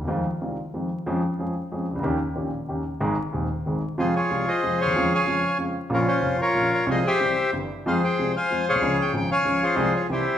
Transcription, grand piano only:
0.01 D#2 E2
0.07 F2 D#3 F3 G#3 C4 F4
0.41 C2 C3 D#3 G#3 C4 F4
0.74 F2 D#3 F3 G#3 C4 F4
1.06 F2 F3 G#3 C#4 G#4
1.39 F2 F3 G#3 C#4 G#4
1.72 F2 F3 G#3 C#4 G#4
1.91 C2
1.96 C#2 D2
2.03 D#2 D#3 A#3 C#4 G4
2.36 A#1 A#2 D#3 A#3 C#4 G4
2.68 D#2 D#3 A#3 C#4 G4
3.00 G#1 G#2 D#3 G#3 C4 G#4
3.32 D#1 D#2 D#3 G#3 C4 G#4
3.66 G#1 G#2 D#3 G#3 C4 G#4
3.98 F2 C3 F3 G#3 F4
4.30 C2 C3 F3 G#3 F4
4.63 F2 C3 F3 G#3 F4
4.84 D2 D#2
4.91 E2
4.95 F2 C#3 F3 G#3 F4
5.26 F2 C#3 F3 G#3 F4
5.58 F2 C#3 F3 G#3 F4
5.89 A#1 A#2 C#3 F3 A#3 F4
6.21 F1 F2 C#3 F3 A#3 F4
6.55 A#1 A#2 C#3 F3 A#3 F4
6.86 C2 C3 F3 G#3 F4
7.20 C2 C3 E3 G3 C4 G4
7.52 G1 G2 E3 G3 C4 G4
7.86 F2 F3 G#3 C4 G#4
8.19 C2 C3 F3 G#3 C4 G#4
8.51 F2 F3 G#3 C4 G#4
8.70 A#1
8.75 B1
8.79 C2 C#2 C#3 F3 G#3 C#4 G#4
9.13 G#1 G#2 F3 G#3 C#4 G#4
9.44 C#2 C#3 F3 G#3 C#4 G#4
9.76 C2 C3 F3 G#3 C4 G#4
10.09 C2 C3 E3 A#3 C4 G4

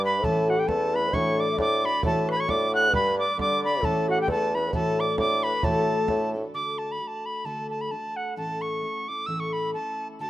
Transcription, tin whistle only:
0.05 B5
0.24 A5
0.50 F#5
0.59 G5
0.68 A5
0.96 B5
1.14 C#6
1.40 D6
1.61 D6
1.85 B5
2.06 A5
2.31 B5
2.40 C#6
2.50 D6
2.75 F#6
2.95 B5
3.19 D6
3.41 D6
3.65 B5
3.85 A5
4.10 F#5
4.22 G5
4.31 A5
4.55 B5
4.75 A5
5.00 D6
5.19 D6
5.43 B5
5.64 A5
6.54 D6
6.78 A5
6.92 B5
7.07 A5
7.26 B5
7.45 A5
7.70 A5
7.81 B5
7.91 A5
8.16 F#5
8.37 A5
8.61 C#6
9.08 D6
9.26 E6
9.40 C#6
9.53 B5
9.74 A5
10.21 A5

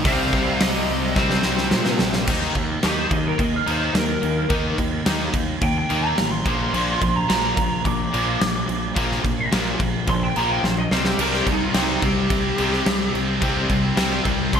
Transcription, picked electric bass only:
0.05 C2
0.33 C2
0.62 C2
0.90 C2
1.16 C2
1.45 C2
1.73 A#2
2.01 A#1
2.28 D#2
2.55 D#2
2.84 D#2
3.11 D#2
3.39 D#2
3.67 D#2
3.94 D#2
4.23 D#2
4.50 D#2
4.79 D#2
5.07 D#2
5.34 D#2
5.62 D#2
5.91 D#2
6.19 A1
6.46 A#1
6.73 A#1
7.02 A#1
7.30 A#1
7.57 A#1
7.86 A#1
8.14 A#1
8.41 A#1
8.68 A#1
8.97 A#1
9.24 A#1
9.53 A#1
9.80 A#1
10.08 A#1
10.36 A#1
10.63 A#1
10.91 C2
11.18 C2
11.47 C2
11.75 C2
12.03 C2
12.30 C2
12.60 C2
12.87 C2
13.14 C2
13.42 C2
13.70 C2
13.97 C2
14.26 C2
14.53 C2

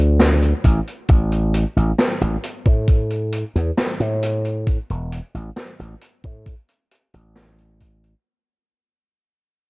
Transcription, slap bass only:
Already playing: D2
0.64 A1
1.09 A1
1.76 A1
2.21 A1
2.66 A2
3.56 E2
4.00 A2
4.90 E1
5.34 A1
5.79 A1
6.24 A2
7.14 A1

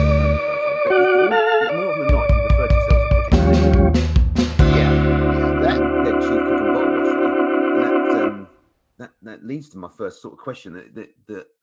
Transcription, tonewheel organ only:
Already playing: D5
0.87 F#4 C#5
0.92 D5
1.31 A4 F5
1.69 D5
3.34 F3 G3 C#4
4.59 C4 D4 E4 F#4

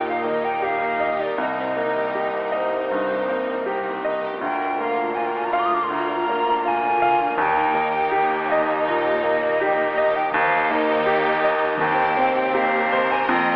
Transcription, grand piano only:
Already playing: D#2 A#2 A#3 G4 D#5
0.24 A#3
0.62 G4
1.00 D#5
1.38 C2
1.77 A#3
2.15 G4
2.52 D#5
2.91 G2
3.29 A#3
3.66 G4
4.04 D#5
4.41 D2
4.80 A#3
5.17 F4
5.53 F5
5.90 D2
6.29 A#3
6.65 F4
7.02 F5
7.38 D#2
7.74 A#3
8.12 G4
8.52 D#5
8.88 A#2
9.24 A#3
9.61 G4
9.98 D#5
10.34 D#2
10.70 A#3
11.06 G4
11.44 D#5
11.81 D#2
12.17 C4
12.54 G4
12.92 C5
13.29 F2

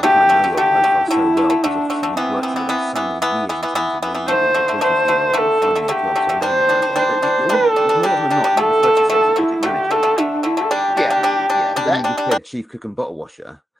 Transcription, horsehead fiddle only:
0.04 G4
0.58 G4
1.12 E4
1.65 D4
2.18 C4
4.28 C5
4.84 C5
5.30 C5
5.38 A4
5.82 A4
5.92 G4
6.45 C5
6.99 C5
7.55 A4
8.06 G4
8.59 A4
9.12 A4
9.39 E4
9.65 G4
9.92 A4
10.20 D4
10.46 E4
10.63 A4
10.71 G4

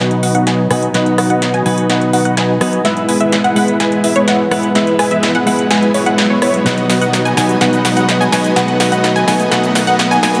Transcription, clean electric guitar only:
Already playing: B2 F#3 B3 D#4 B4
0.70 B2 F#3 B3 D#4 B4
0.93 B2 F#3 B3 D#4 B4
1.65 B2 F#3 B3 D#4 B4
2.60 F#3 B3 D#4 B4
2.84 G#3 B3 E4 B4
3.55 G#3 B3 E4 B4
4.51 G#3 B3 E4 B4
4.74 G#3 B3 E4 B4
5.45 G#3 B3 E4 B4
6.64 B2 F#3 B3 D#4 B4
7.36 B2 F#3 B3 D#4 B4
7.60 B2 F#3 B3 D#4 B4
8.31 B2 F#3 B3 D#4 B4
8.55 B2 F#3 B3 D#4 B4
9.26 B2 F#3 B3 D#4 B4
9.50 B2 F#3 B3 D#4 B4
10.22 B2 F#3 B3 D#4 B4

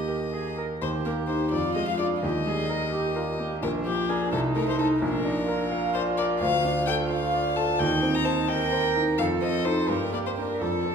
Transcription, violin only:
Already playing: D#5
0.82 C5
1.05 A#4
1.28 C5
1.51 D5
1.75 D#5
1.88 F5
1.99 D5
2.23 D#5
3.63 A#4
3.86 G4
4.09 G#4
4.32 A4
4.55 A#4
4.68 C5
4.79 A4
5.02 A#4
5.94 C5
6.17 D5
6.40 F5
6.87 G5
7.10 F5
7.56 A5
7.79 G5
8.15 A#5
8.25 A5
8.48 G5
9.18 F5
9.42 D#5
9.65 C5
9.89 A#4
10.13 D5
10.26 C5
10.38 A#4
10.61 A4

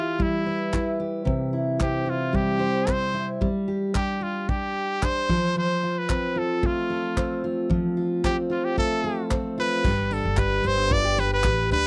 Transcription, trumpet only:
Already playing: F4
0.22 E4
1.83 G4
2.10 F4
2.36 G4
2.91 C5
3.95 G4
4.23 F4
4.49 G4
5.04 C5
5.58 C5
5.98 B4
6.38 A4
6.66 F4
8.25 G4
8.51 F4
8.65 G4
8.78 A4
9.60 B4
10.13 A4
10.39 B4
10.67 C5
10.93 D5
11.20 B4
11.34 B4
11.72 B4

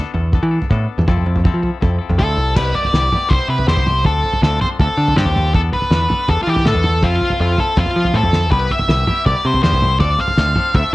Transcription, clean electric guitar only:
Already playing: B3 D4 A4
0.14 D4 A4
0.32 B3 D4 A4
0.51 D4 A4
0.69 B3 D4 A4
1.07 F3 C4 E4 A4
1.44 F3 C4 E4 A4
1.62 C4 E4 A4
1.80 F3 C4 E4 A4
1.99 C4 E4 A4
2.18 F3 C4 E4 A4
2.55 G3 B3 E4 G4
2.75 B3 E4 G4
2.93 G3 B3 E4 G4
3.12 G3 B3 E4 G4
3.31 G3 B3 E4 G4
3.48 B3 E4 G4
3.67 G3 B3 E4 G4
3.86 B3 E4 G4
4.04 F3 C4 D4 A4
4.23 C4 D4 A4
4.41 F3 C4 D4 A4
4.60 F3 C4 D4 A4
4.79 F3 C4 D4 A4
4.97 C4 D4 A4
5.15 F3 C4 D4 A4
5.35 C4 D4 A4
5.54 B3 D4 A4
5.72 D4 A4
5.90 B3 D4 A4
6.09 B3 D4 A4
6.27 B3 D4 A4
6.46 D4 A4
6.65 B3 D4 A4
6.83 D4 A4
7.02 F3 C4 E4 A4
7.21 C4 E4 A4
7.40 F3 C4 E4 A4
7.57 F3 C4 E4 A4
7.76 F3 C4 E4 A4
7.94 C4 E4 A4
8.14 F3 C4 E4 A4
8.32 C4 E4 A4
8.50 G3 B3 E4 G4
8.69 B3 E4 G4
8.88 G3 B3 E4 G4
9.07 G3 B3 E4 G4
9.26 G3 B3 E4 G4
9.43 B3 E4 G4
9.61 G3 B3 E4 G4
9.80 B3 E4 G4
9.98 F3 C4 D4 A4
10.17 C4 D4 A4
10.35 F3 C4 D4 A4
10.55 F3 C4 D4 A4
10.74 F3 C4 D4 A4

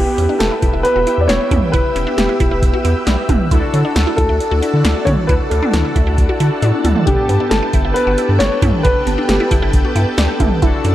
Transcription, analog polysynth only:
Already playing: B3 E4 G4 B4
3.51 D4 E4 F#4 A4
7.07 B3 D4 G4 A4
10.62 D4 E4 F#4 A4

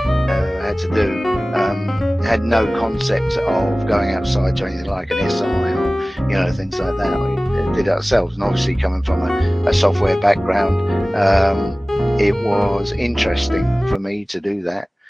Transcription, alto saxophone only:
0.08 D#5
0.28 C#5
0.39 A#4
0.61 G#4
0.72 A4
0.91 C4
1.05 D#4
1.24 F#4
1.36 F4
1.56 F#4
1.69 D#4
1.88 C4
2.01 C#4
2.53 B4
2.66 A#4
2.85 G#4
3.18 A#4
5.11 B4
5.24 G#4
5.44 F#4
5.76 G4
6.72 F#4
6.85 G#4
7.04 G#4
7.37 F#4
7.49 G#4
9.29 F#4
9.43 G#4
9.63 G#4
9.95 F#4
10.07 G#4
10.58 G#4
11.03 A#4
11.36 G#4
11.89 G#4
12.33 A#4
12.66 G#4
13.50 E4
13.62 F4
13.81 G4

